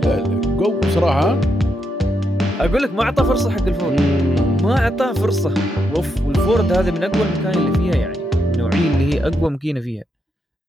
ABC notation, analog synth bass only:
X:1
M:4/4
L:1/16
Q:"Swing 16ths" 1/4=76
K:Gm
V:1 name="Analog synth bass" clef=bass
G,,, G,, G,,, z F,,2 G,,2 z2 G,,2 z F,,, z D,, | G,,, G,, G,,, F,, F,,2 G,,2 z2 G,,2 z G,, D,, G,,, | F,,, F,, F,,, z E,,2 F,,2 z2 F,,2 z F,, C,, F,,, |]